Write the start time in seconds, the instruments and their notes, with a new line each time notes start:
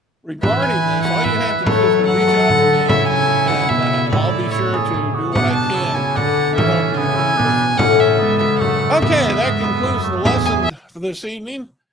0.39 cello E3, harp E3 G#3 E4 B4, cor anglais B4, violin E5
0.43 frame drum
0.62 violin G#5
1.03 violin F#5, frame drum
1.21 harp G#3 E4 B4, violin E5
1.25 cor anglais B4, frame drum
1.62 cello F#3, harp F#3 A3 A4, violin C#5
1.66 cor anglais A4, frame drum
2.04 harp A3 A4, cor anglais A4, violin F#5
2.28 frame drum
2.48 harp D3, cello D3, frame drum
2.86 cello C#3, harp C#3 E4 G#4, cor anglais E4, violin E5, frame drum
3.08 violin G#5
3.48 violin F#5, frame drum
3.68 cello B2, harp B2 E4 G#4, cor anglais E4, violin E5, frame drum
4.08 cello A2, harp A2 C#3 A3 E4, cor anglais E4, violin D5
4.13 frame drum
4.49 harp C#4 E4 C#5, cor anglais E4, violin C#5
4.73 cor anglais G#4, frame drum
4.94 frame drum
5.15 cor anglais F#4
5.30 cello B2, harp B3 F#4 D5, violin F#5
5.34 harp B2, cor anglais D4, frame drum
5.53 violin A5
5.74 cello C#3, cor anglais E4
5.94 violin G#5, frame drum
6.12 cello D3, harp D3 B3 D4 D5, cor anglais D4
6.16 violin F#5, frame drum
6.52 harp E3 B3 E4 B4
6.56 cello E3, cor anglais C#4, violin E5, frame drum
6.93 cello C#3, harp B3 E4 B4, violin G#5
6.97 cor anglais B3
7.16 cor anglais E4, frame drum
7.37 cello B2, harp B2, cor anglais D4, frame drum
7.75 cello A2, harp C#3 C#4 E4 A4, cor anglais C#4, violin F#5
7.79 frame drum
8.00 violin E5
8.18 cello G#2, harp G#2, cor anglais B3
8.39 violin E5, frame drum
8.59 cello F#2, harp F#2, cor anglais A3, violin F#5, frame drum
8.81 cor anglais A3
8.97 harp E2 B3 E4 G#4, cello E2, violin E5
9.02 cor anglais B3, frame drum
9.42 harp G#2, cello G#2, cor anglais G#3
9.62 cor anglais B3, frame drum
9.83 cello F#2, harp F#2, frame drum
10.03 cor anglais A3
10.21 cello E2, harp E2 B3 E4 G#4, cor anglais G#4
10.25 violin E5, frame drum
10.46 violin G#5
10.64 violin E5